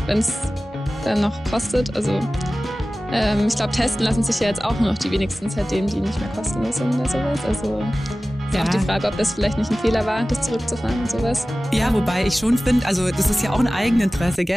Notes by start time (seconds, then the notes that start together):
Already playing: D#2 C#3
0.00 A#3 C#4 F#4
0.15 C#4 F#4, snare
0.27 A#3 C#4 F#4, snare, closed hi-hat
0.43 F#2 D#3, kick, closed hi-hat
0.56 closed hi-hat
0.74 C#3 C#4 F#4, muted fingered electric bass stroke
0.86 D#3 A#3 C#4 F#4, kick, open hi-hat
1.03 D#3, muted fingered electric bass stroke, closed hi-hat
1.16 D#2, snare, closed hi-hat
1.33 C#4 F#4
1.45 F#3 A#3 C#4 F#4, kick, snare, closed hi-hat
1.62 G#2, snare, closed hi-hat
1.75 C#3, kick, snare, closed hi-hat
1.91 F#4, muted fingered electric bass stroke, snare
2.04 C#3 D#3 A#3 C#4 F#4 G#4, closed hi-hat
2.21 F4, closed hi-hat
2.34 C#2 F3 F#3 B3 C#4 F#4 G#4, kick, closed hi-hat
2.51 B3 C#4 G#4 A#4, snare
2.63 B3 C#4 G#4 B4, snare, closed hi-hat
2.79 G#1 D#3 G#4, kick, snare
2.93 F#4, closed hi-hat
3.09 C#3 B3 C#4 G#4
3.22 C#2 F#3 B3 C#4 G#4, kick, open hi-hat
3.39 G#3 A#3, closed hi-hat
3.52 C#2 B3, closed hi-hat
3.68 D#3 B3 C#4 G#4
3.82 F#3 G#3 B3 C#4 G#4, kick, snare, closed hi-hat
3.98 C#3 B3, snare
4.11 F#3 A#3, kick, closed hi-hat
4.27 F#3 B3 C#4 G#4, muted fingered electric bass stroke, snare
4.40 G#1 D#3 F3 F#3 B3 G#4, muted clean electric guitar stroke, closed hi-hat
4.58 F3
4.69 D#2 C#3 F#3 A#3 C#4 F#4, kick, closed hi-hat
4.86 C#4 F#4
5.00 A#3 C#4 F#4, muted fingered electric bass stroke, snare, closed hi-hat
5.15 F#2 D#3, kick, closed hi-hat
5.30 snare, closed hi-hat
5.45 C#3 C#4, muted clean electric guitar stroke, muted fingered electric bass stroke
5.58 D#3 A#3 B3 F#4, kick, open hi-hat
5.74 D#3 A3, muted fingered electric bass stroke, closed hi-hat
5.86 D#2 A#3, closed hi-hat
6.04 B3 C#4 F#4, snare
6.17 F#3 A#3 C#4 F#4, kick, snare, closed hi-hat
6.33 G#2 D#4, closed hi-hat
6.46 C#3 F4, kick, closed hi-hat
6.62 A#3 C#4 F#4, muted fingered electric bass stroke, snare
6.76 C#3 D#3 A#3 C#4 F#4, snare, closed hi-hat
6.92 F4, closed hi-hat
7.05 C#2 F3 F#3 B3 C#4 F#4 G#4, kick, closed hi-hat
7.21 B3 C#4 D#4 G#4
7.34 F#3 B3 C#4 G#4, snare, closed hi-hat
7.50 G#1 D#3 G#3, kick, snare
7.64 F#3, closed hi-hat
7.80 C#3 B3 C#4 G#4
7.93 C#2 F#3 B3 C#4 G#4, kick, snare, open hi-hat
8.09 G#3, closed hi-hat
8.23 C#2, closed hi-hat
8.40 B3 C#4 G#4
8.52 F#3 G#3 B3 C#4 G#4, kick, snare, closed hi-hat
8.69 C#3, snare
8.82 F#3, kick, snare, closed hi-hat
8.99 B3 C#4 G#4, muted fingered electric bass stroke, snare
9.12 G#1 F3 F#3 B3 C#4 G#4, closed hi-hat
9.41 D#2 C#3 C#4 F#4, muted clean electric guitar stroke, kick, closed hi-hat
9.58 C#4 D#4 F#4
9.71 A#3 C#4 F4 F#4, snare, closed hi-hat
9.86 F#2 D#3 F#4, kick, snare, closed hi-hat
10.00 F4, snare, closed hi-hat
10.16 C#3 C#4 D#4 F#4, muted fingered electric bass stroke
10.29 D#3 C#4, kick, snare, open hi-hat
10.46 D#3 B3, muted fingered electric bass stroke, snare, closed hi-hat
10.59 D#2 A#3, snare, closed hi-hat
10.76 C#3 C#4 F#4
10.88 F3 F#3 A#3 C#4 F#4, kick, snare, closed hi-hat
11.04 G#2 A#3, snare, closed hi-hat
11.18 C#3 G#3, kick, closed hi-hat
11.34 B3 C#4, muted clean electric guitar stroke, muted fingered electric bass stroke, snare
11.47 C#3 D#3 A#3 C#4 F#4, closed hi-hat
11.64 C#4, closed hi-hat
11.77 C#2 F#3 B3 C#4 G#4, muted clean electric guitar stroke, kick, closed hi-hat
11.94 B3 C#4 G#4
12.07 F#3 B3 C#4 G#4, snare, closed hi-hat
12.23 G#1 D#3, kick
12.36 closed hi-hat
12.52 C#3 B3 C#4 G#4
12.65 C#2 F#3 B3 C#4 G#4, kick, open hi-hat
12.82 closed hi-hat
12.95 C#2, closed hi-hat
13.11 B3 C#4 D#4 G#4, snare
13.25 F#3 G#3 B3 C#4 F#4 G#4, kick, snare, closed hi-hat
13.41 C#3 B4, snare
13.55 F#3 A#4, kick, closed hi-hat
13.70 B3 C#4 F#4 G#4, muted fingered electric bass stroke
13.83 G#1 F3 F#3 B3 G#4, muted clean electric guitar stroke, snare, closed hi-hat
14.13 D#2 C#3 A#3 C#4 F#4, kick, closed hi-hat, high conga
14.30 C#4 F#4, snare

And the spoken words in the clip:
wenn es dann noch kostet, also ähm, ich glaube, testen lassen sich ja jetzt auch nur noch die wenigsten, seitdem die nicht mehr kostenlos sind oder sowas. Also ist ja. auch die Frage, ob das vielleicht nicht ein Fehler war, das zurückzufahren und sowas. Ja, wobei ich schon finde, also das ist ja auch ein Eigeninteresse, gell?